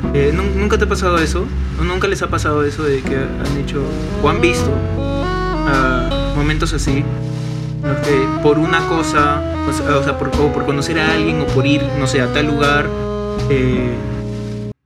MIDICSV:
0, 0, Header, 1, 5, 480
1, 0, Start_track
1, 0, Tempo, 1145038
1, 11, Time_signature, 4, 2, 24, 8
1, 6170, End_track
2, 0, Start_track
2, 0, Title_t, "Tenor saxophone"
2, 0, Program_c, 0, 66
2, 1601, Note_on_c, 0, 51, 60
2, 1715, Note_on_c, 0, 56, 75
2, 1721, Note_off_c, 0, 51, 0
2, 1836, Note_on_c, 0, 59, 81
2, 1842, Note_off_c, 0, 56, 0
2, 1964, Note_on_c, 0, 57, 65
2, 1970, Note_off_c, 0, 59, 0
2, 2087, Note_on_c, 0, 61, 71
2, 2093, Note_off_c, 0, 57, 0
2, 2193, Note_on_c, 0, 66, 87
2, 2200, Note_off_c, 0, 61, 0
2, 2324, Note_on_c, 0, 63, 73
2, 2330, Note_off_c, 0, 66, 0
2, 2440, Note_on_c, 0, 64, 82
2, 2447, Note_off_c, 0, 63, 0
2, 2558, Note_off_c, 0, 64, 0
2, 2560, Note_on_c, 0, 61, 64
2, 2656, Note_off_c, 0, 61, 0
2, 3283, Note_on_c, 0, 62, 64
2, 3393, Note_on_c, 0, 63, 75
2, 3399, Note_off_c, 0, 62, 0
2, 3509, Note_on_c, 0, 64, 70
2, 3516, Note_off_c, 0, 63, 0
2, 3631, Note_on_c, 0, 66, 84
2, 3638, Note_off_c, 0, 64, 0
2, 3765, Note_on_c, 0, 63, 71
2, 3771, Note_off_c, 0, 66, 0
2, 3882, Note_on_c, 0, 64, 74
2, 3889, Note_off_c, 0, 63, 0
2, 4002, Note_on_c, 0, 63, 66
2, 4008, Note_off_c, 0, 64, 0
2, 4108, Note_on_c, 0, 61, 72
2, 4115, Note_off_c, 0, 63, 0
2, 4236, Note_on_c, 0, 60, 63
2, 4242, Note_off_c, 0, 61, 0
2, 4361, Note_on_c, 0, 59, 65
2, 4367, Note_off_c, 0, 60, 0
2, 4489, Note_on_c, 0, 52, 54
2, 4496, Note_off_c, 0, 59, 0
2, 4603, Note_on_c, 0, 56, 77
2, 4609, Note_off_c, 0, 52, 0
2, 4732, Note_on_c, 0, 59, 66
2, 4739, Note_off_c, 0, 56, 0
2, 4850, Note_on_c, 0, 61, 70
2, 4856, Note_off_c, 0, 59, 0
2, 4976, Note_on_c, 0, 60, 60
2, 4983, Note_off_c, 0, 61, 0
2, 5089, Note_on_c, 0, 59, 67
2, 5095, Note_off_c, 0, 60, 0
2, 5211, Note_on_c, 0, 58, 63
2, 5217, Note_off_c, 0, 59, 0
2, 5329, Note_on_c, 0, 56, 66
2, 5336, Note_off_c, 0, 58, 0
2, 5787, Note_off_c, 0, 56, 0
2, 6170, End_track
3, 0, Start_track
3, 0, Title_t, "Hollow-body jazz guitar"
3, 0, Program_c, 1, 26
3, 15, Note_on_c, 1, 54, 39
3, 19, Note_on_c, 1, 59, 39
3, 21, Note_on_c, 1, 64, 38
3, 1273, Note_off_c, 1, 54, 0
3, 1278, Note_on_c, 1, 54, 34
3, 1282, Note_off_c, 1, 59, 0
3, 1285, Note_off_c, 1, 64, 0
3, 1287, Note_on_c, 1, 59, 37
3, 1290, Note_on_c, 1, 64, 37
3, 1910, Note_off_c, 1, 54, 0
3, 1912, Note_on_c, 1, 52, 42
3, 1926, Note_off_c, 1, 59, 0
3, 1927, Note_off_c, 1, 64, 0
3, 1938, Note_on_c, 1, 57, 42
3, 1959, Note_on_c, 1, 61, 42
3, 2876, Note_off_c, 1, 52, 0
3, 2878, Note_off_c, 1, 61, 0
3, 2878, Note_on_c, 1, 51, 35
3, 2879, Note_off_c, 1, 57, 0
3, 2883, Note_on_c, 1, 61, 42
3, 2884, Note_on_c, 1, 57, 41
3, 3843, Note_off_c, 1, 51, 0
3, 3845, Note_off_c, 1, 61, 0
3, 3846, Note_off_c, 1, 57, 0
3, 4336, Note_on_c, 1, 59, 44
3, 4352, Note_on_c, 1, 61, 44
3, 4366, Note_on_c, 1, 68, 51
3, 4636, Note_off_c, 1, 59, 0
3, 4641, Note_on_c, 1, 59, 32
3, 4645, Note_off_c, 1, 61, 0
3, 4647, Note_off_c, 1, 68, 0
3, 4650, Note_on_c, 1, 61, 35
3, 4652, Note_on_c, 1, 68, 37
3, 5756, Note_on_c, 1, 56, 51
3, 5764, Note_off_c, 1, 59, 0
3, 5766, Note_off_c, 1, 61, 0
3, 5770, Note_off_c, 1, 68, 0
3, 5771, Note_on_c, 1, 61, 47
3, 5778, Note_on_c, 1, 63, 50
3, 6170, Note_off_c, 1, 56, 0
3, 6170, Note_off_c, 1, 61, 0
3, 6170, Note_off_c, 1, 63, 0
3, 6170, End_track
4, 0, Start_track
4, 0, Title_t, "Upright bass"
4, 0, Program_c, 2, 32
4, 12, Note_on_c, 2, 37, 63
4, 949, Note_off_c, 2, 37, 0
4, 961, Note_on_c, 2, 32, 57
4, 1741, Note_off_c, 2, 32, 0
4, 1762, Note_on_c, 2, 29, 58
4, 1912, Note_off_c, 2, 29, 0
4, 1921, Note_on_c, 2, 30, 68
4, 2866, Note_off_c, 2, 30, 0
4, 2880, Note_on_c, 2, 35, 59
4, 3827, Note_off_c, 2, 35, 0
4, 3846, Note_on_c, 2, 40, 64
4, 4310, Note_off_c, 2, 40, 0
4, 4331, Note_on_c, 2, 39, 64
4, 4793, Note_off_c, 2, 39, 0
4, 4808, Note_on_c, 2, 35, 67
4, 5587, Note_off_c, 2, 35, 0
4, 5604, Note_on_c, 2, 35, 59
4, 5755, Note_off_c, 2, 35, 0
4, 5771, Note_on_c, 2, 34, 70
4, 6170, Note_off_c, 2, 34, 0
4, 6170, End_track
5, 0, Start_track
5, 0, Title_t, "Drums"
5, 10, Note_on_c, 9, 25, 37
5, 488, Note_off_c, 9, 25, 0
5, 488, Note_on_c, 9, 25, 31
5, 488, Note_on_c, 9, 38, 41
5, 488, Note_on_c, 9, 44, 50
5, 530, Note_off_c, 9, 38, 0
5, 530, Note_off_c, 9, 44, 0
5, 968, Note_off_c, 9, 25, 0
5, 968, Note_on_c, 9, 25, 36
5, 1445, Note_off_c, 9, 25, 0
5, 1445, Note_on_c, 9, 25, 29
5, 1445, Note_on_c, 9, 38, 33
5, 1445, Note_on_c, 9, 44, 38
5, 1487, Note_off_c, 9, 38, 0
5, 1487, Note_off_c, 9, 44, 0
5, 1923, Note_off_c, 9, 25, 0
5, 1923, Note_on_c, 9, 25, 27
5, 1923, Note_on_c, 9, 38, 27
5, 1965, Note_off_c, 9, 38, 0
5, 2403, Note_off_c, 9, 25, 0
5, 2403, Note_on_c, 9, 25, 34
5, 2403, Note_on_c, 9, 38, 39
5, 2403, Note_on_c, 9, 44, 41
5, 2445, Note_off_c, 9, 38, 0
5, 2445, Note_off_c, 9, 44, 0
5, 2881, Note_off_c, 9, 25, 0
5, 2881, Note_on_c, 9, 25, 33
5, 2881, Note_on_c, 9, 38, 24
5, 2923, Note_off_c, 9, 38, 0
5, 3365, Note_off_c, 9, 25, 0
5, 3365, Note_on_c, 9, 25, 28
5, 3365, Note_on_c, 9, 38, 38
5, 3365, Note_on_c, 9, 44, 43
5, 3407, Note_off_c, 9, 38, 0
5, 3407, Note_off_c, 9, 44, 0
5, 3685, Note_on_c, 9, 38, 24
5, 3727, Note_off_c, 9, 38, 0
5, 3846, Note_off_c, 9, 25, 0
5, 3846, Note_on_c, 9, 25, 30
5, 3846, Note_on_c, 9, 38, 25
5, 3888, Note_off_c, 9, 38, 0
5, 4328, Note_off_c, 9, 25, 0
5, 4328, Note_on_c, 9, 25, 32
5, 4328, Note_on_c, 9, 38, 44
5, 4328, Note_on_c, 9, 44, 45
5, 4370, Note_off_c, 9, 38, 0
5, 4370, Note_off_c, 9, 44, 0
5, 4651, Note_on_c, 9, 38, 27
5, 4693, Note_off_c, 9, 38, 0
5, 4812, Note_off_c, 9, 25, 0
5, 4812, Note_on_c, 9, 25, 32
5, 4812, Note_on_c, 9, 38, 25
5, 4853, Note_off_c, 9, 38, 0
5, 5291, Note_off_c, 9, 25, 0
5, 5291, Note_on_c, 9, 25, 31
5, 5291, Note_on_c, 9, 38, 41
5, 5291, Note_on_c, 9, 44, 50
5, 5333, Note_off_c, 9, 38, 0
5, 5333, Note_off_c, 9, 44, 0
5, 5610, Note_on_c, 9, 38, 24
5, 5652, Note_off_c, 9, 38, 0
5, 5769, Note_off_c, 9, 25, 0
5, 5769, Note_on_c, 9, 25, 33
5, 6170, Note_off_c, 9, 25, 0
5, 6170, End_track
0, 0, End_of_file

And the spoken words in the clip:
eh, ¿nun- ¿Nunca te ha pasado eso? ¿O nunca les ha pasado eso de que han hecho o han visto ah, momentos así? en Los que por una cosa, o sea, o sea, por, o por conocer a alguien o por ir, no sé, a tal lugar, eh,